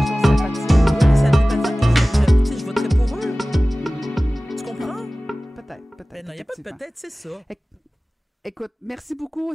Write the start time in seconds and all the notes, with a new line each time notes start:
Already playing: C#3 G#3 C#4 E4 G#4 G#5
0.06 shaker
0.24 C#2 G#3 C#4 E4 G#4, kick, cross-stick, high agogo, shaker
0.38 F#5, shaker
0.55 shaker
0.69 D#2 G#3 C#4 E4 G#4 E5, kick, open hi-hat, high agogo, shaker
0.87 cross-stick, shaker
1.00 C#2 G#3 C#4 E4 G#4, kick, shaker
1.18 shaker
1.33 kick, cross-stick, high agogo, shaker
1.50 G#3 C#4 E4 G#4, shaker
1.64 cross-stick, low woodblock, shaker
1.82 A#1, high agogo, shaker
1.96 clap, open hi-hat, shaker
2.14 C#2, shaker
2.28 C#3 G#3 A#3 C#4 F#4 G#4, kick, shaker
2.45 shaker
2.59 shaker
2.76 A#3 C#4 F#4 G#4, cross-stick, shaker
2.90 kick, shaker
3.07 shaker
3.21 A#3 C#4 F#4 G#4, shaker
3.40 cross-stick, shaker
3.53 A#3 C#4 F#4 G#4, kick, shaker
3.71 shaker
3.86 cross-stick, shaker
4.02 A#3 C#4 F#4 G#4, shaker
4.17 kick, cross-stick, shaker
4.36 shaker
4.49 A#3 C#4 F#4 G#4, shaker
4.67 shaker
4.80 A#3 C#4 F#4 G#4, shaker
4.98 shaker
5.12 shaker
5.29 A#3 C#4 F#4 G#4, cross-stick, shaker
5.43 shaker
5.60 shaker
5.74 A#3 C#4 F#4 G#4, shaker
5.92 cross-stick, shaker